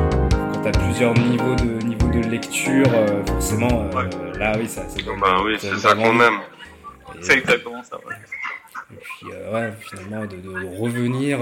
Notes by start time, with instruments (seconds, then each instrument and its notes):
Already playing: tine electric piano D#3 G#3 C4 F#4, analog synth pad F#3 G#3 C5
0.11 fm bass C2, closed hi-hat
0.31 tine electric piano D#3 G#3 C4 A#4, kick, closed hi-hat
0.54 closed hi-hat
0.73 fm bass F#2, tine electric piano D#3 G#3 C4 A#4, kick, closed hi-hat
0.96 closed hi-hat
1.16 snare, closed hi-hat
1.38 tine electric piano D#3 G#3 C4 A#4, closed hi-hat
1.58 kick, closed hi-hat
1.81 closed hi-hat
2.00 fm bass D#2, tine electric piano D#3 F#3 C#4 F4, analog synth pad D#3 C#4 F5, kick, closed hi-hat
2.23 closed hi-hat
2.43 closed hi-hat
2.65 tine electric piano D#3 F#3 C#4 D#4, closed hi-hat
2.85 snare, closed hi-hat
3.08 closed hi-hat
3.27 fm bass A#1, tine electric piano D#3 F#3 C#4 F4, closed hi-hat
3.50 fm bass G#2, closed hi-hat
3.69 fm bass D#2, tine electric piano D#3 F#3 C#4 G#4, kick, closed hi-hat
3.92 fm bass F#2, closed hi-hat
4.11 tine electric piano D#3 F#3 C#4 G#4, closed hi-hat
4.34 fm bass D#1, closed hi-hat
4.54 snare, closed hi-hat
4.76 fm bass D#1, tine electric piano D#3 F#3 C#4 G#4, closed hi-hat
4.96 fm bass G#1, kick, closed hi-hat
5.19 closed hi-hat
5.38 tine electric piano D#3 G#3 C4 F#4, analog synth pad F#3 G#3 C5, kick, closed hi-hat
5.61 closed hi-hat
5.81 closed hi-hat
6.03 tine electric piano D#3 G#3 C4 F4, closed hi-hat
6.23 snare, closed hi-hat
6.45 closed hi-hat
6.65 fm bass D#2, tine electric piano D#3 G#3 C4 F#4, closed hi-hat
6.88 fm bass C2, closed hi-hat
7.07 tine electric piano D#3 G#3 C4 A#4, kick, closed hi-hat
7.30 closed hi-hat
7.49 fm bass F#2, tine electric piano D#3 G#3 C4 A#4, kick, closed hi-hat
7.72 closed hi-hat
7.92 snare, closed hi-hat
8.14 tine electric piano D#3 G#3 C4 A#4, closed hi-hat
8.34 kick, closed hi-hat
8.57 closed hi-hat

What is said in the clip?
quand t'as plusieurs niveaux de niveaux de lecture, euh, forcément euh, là oui ça ça donne. Bah oui, ça c'est ça qu'on aime. Et- C'est exactement ça. Ouais. Et puis euh, ouais, finalement de, de revenir.